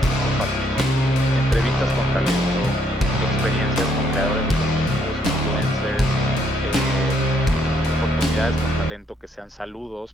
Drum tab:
CC |xxxxxxxx|xxxxxxxx|xxxxxxxx|
SD |--o---o-|--o---o-|--o---o-|
BD |o---o---|o---o---|o---o---|